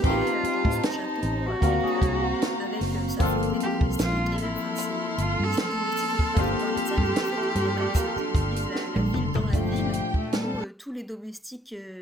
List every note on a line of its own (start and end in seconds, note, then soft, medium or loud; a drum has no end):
0.02 0.21 A1 loud
0.02 0.30 D#3 medium
0.02 1.59 C4 medium
0.02 0.30 C4 medium
0.02 1.59 D#4 medium
0.02 1.60 D#4 medium
0.02 0.30 G4 medium
0.02 1.58 B4 medium
0.02 1.59 C5 medium
0.02 1.59 A5 medium
0.02 kick loud
0.02 closed hi-hat medium
0.06 0.87 F4 loud
0.06 0.12 F#4 medium
0.13 1.64 G4 medium
0.27 closed hi-hat soft
0.44 muted fingered electric bass stroke soft
0.44 closed hi-hat medium
0.65 0.79 A2 loud
0.65 kick medium
0.83 1.48 D#4 loud
0.83 snare loud
0.83 closed hi-hat medium
1.23 1.53 A1 medium
1.23 closed hi-hat medium
1.46 2.82 F#4 loud
1.61 1.79 D2 medium
1.61 3.17 A#3 medium
1.61 3.17 C4 medium
1.61 1.83 F4 medium
1.61 3.17 F#4 medium
1.61 1.83 A#4 medium
1.61 3.17 F5 medium
1.61 3.18 F5 medium
1.61 3.17 A#5 medium
1.61 kick medium
1.61 closed hi-hat medium
1.65 3.19 F#4 medium
1.83 2.21 D4 medium
1.83 2.21 G#4 medium
1.83 muted fingered electric bass stroke soft
2.02 2.32 C2 medium
2.02 kick medium
2.02 closed hi-hat medium
2.22 3.17 C4 medium
2.22 3.16 F#4 medium
2.42 snare loud
2.42 closed hi-hat medium
2.81 3.12 F#1 medium
2.81 snare soft
2.81 open hi-hat medium
3.19 3.51 G1 loud
3.19 3.46 D3 medium
3.19 6.33 F3 medium
3.19 6.32 A#3 medium
3.19 3.46 C4 medium
3.19 6.33 C4 medium
3.19 3.46 F4 medium
3.19 9.49 A4 medium
3.19 6.34 A4 medium
3.19 9.49 C6 medium
3.19 9.49 F6 medium
3.19 kick loud
3.19 closed hi-hat medium
3.42 closed hi-hat soft
3.60 3.81 G4 medium
3.60 closed hi-hat medium
3.81 3.95 C2 medium
3.81 kick loud
3.99 4.39 A#1 loud
3.99 4.38 F4 loud
3.99 snare loud
3.99 closed hi-hat medium
4.38 4.56 A1 medium
4.38 closed hi-hat medium
4.42 5.24 E4 medium
4.78 closed hi-hat medium
5.18 5.35 G1 medium
5.18 closed hi-hat medium
5.22 5.45 F4 medium
5.40 5.54 G2 loud
5.40 5.60 A4 loud
5.57 6.41 A4 loud
5.57 snare loud
5.57 closed hi-hat medium
5.97 open hi-hat medium
6.19 kick medium
6.35 6.54 G1 loud
6.35 6.62 D3 medium
6.35 9.48 A#3 medium
6.35 6.62 C4 medium
6.35 9.49 C4 medium
6.35 6.62 F4 medium
6.35 9.50 F4 medium
6.35 kick loud
6.35 closed hi-hat medium
6.39 8.76 G4 loud
6.39 9.50 A4 medium
6.59 closed hi-hat soft
6.77 muted fingered electric bass stroke soft
6.77 closed hi-hat medium
6.98 7.12 G2 loud
6.98 kick loud
7.16 snare loud
7.16 closed hi-hat medium
7.37 7.55 E4 medium
7.37 7.55 A4 medium
7.55 7.86 G2 medium
7.55 7.76 G4 medium
7.55 7.76 C5 medium
7.55 closed hi-hat medium
7.77 7.94 A4 medium
7.77 7.94 D5 medium
7.95 8.16 F4 medium
7.95 8.16 A#4 medium
7.95 kick medium
7.95 closed hi-hat medium
8.16 9.31 D4 medium
8.16 9.31 G4 medium
8.16 muted fingered electric bass stroke soft
8.35 8.65 G1 medium
8.35 kick loud
8.35 closed hi-hat medium
8.56 closed hi-hat medium
8.75 snare medium
8.96 9.10 A#1 medium
8.96 high tom medium
9.14 9.30 F1 medium
9.14 mid tom medium
9.35 9.49 F#1 medium
9.35 floor tom medium
9.52 10.00 G1 loud
9.52 10.11 F3 medium
9.52 9.55 A3 soft
9.52 10.64 A3 medium
9.52 10.64 D4 medium
9.52 10.64 F4 medium
9.52 10.28 G4 loud
9.52 10.28 G5 loud
9.52 kick loud
9.52 closed hi-hat medium
9.59 10.64 A#2 medium
9.76 closed hi-hat soft
9.93 closed hi-hat medium
10.14 10.29 A3 medium
10.14 kick medium
10.29 10.35 A3 medium
10.29 10.64 A5 loud
10.29 closed hi-hat medium
10.33 10.64 G3 medium
10.33 10.64 A4 medium
10.33 snare medium
10.54 muted fingered electric bass stroke soft